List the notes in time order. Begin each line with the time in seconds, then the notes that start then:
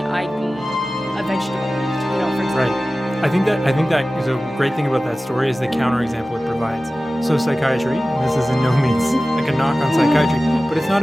Already playing: D2 D3 D4 F4 A4 D5 A5
0.60 C2 G3 D#4 C5 G5 C6
1.24 A#5
1.88 A5
3.13 A5
3.75 G3 D#4 C5 D5 G5 D6
4.72 G5 A6
5.65 D#2 G3 D#4 G4 A#4 D#5 G5 A#6
5.97 G3 D#4 G4 A#4 G5
6.28 D#2 G3 D#4 G4 A#4
6.61 G3 D#4 G4 A#4
6.92 D#2 G3 D#4 G4 A#4 A#5
7.23 G3 D#4 G4 A#4
7.54 D#2 G3 D#4 G4 A#4
7.86 G3 D#4 G4 A#4
8.18 D#2 G3 D#4 G4 A#4 C6
8.50 G3 D#4 G4 A#4
8.81 D#2 G3 D#4 G4 A#4
9.13 G3 D#4 G4 A#4
9.45 D#2 G3 D#4 G4 A#4 A#5
9.76 G3 D#4 G4 A#4
10.07 D#2 G3 D#4 G4 A#4 D#5 D#6
10.39 G3 D#4 G4 A#4
10.71 G1 G2 D3 G3 G4 C5 G5 A5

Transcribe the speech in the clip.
I'd be a vegetable, you know, for example. Right. I think that I think that is a great thing about that story is the counterexample it provides. So psychiatry, and this is in no means like a knock on psychiatry, mm-hmm. but it's not